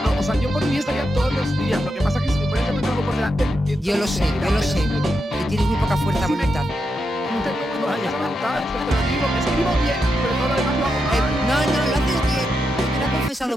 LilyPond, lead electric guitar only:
\new Staff \with { instrumentName = "Lead electric guitar" } { \time 4/4 \key g \minor \tempo 4 = 108 d''8 c''4. bes'8 c''4 d''8~ | d''4 r2 r8 f''8 | d''8 c''8 d''8 c''8 bes'2~ | bes'2. r4 |
f''4 d''8 c''8 c''8 d''4 ees''8~ | ees''4. r2 r8 | }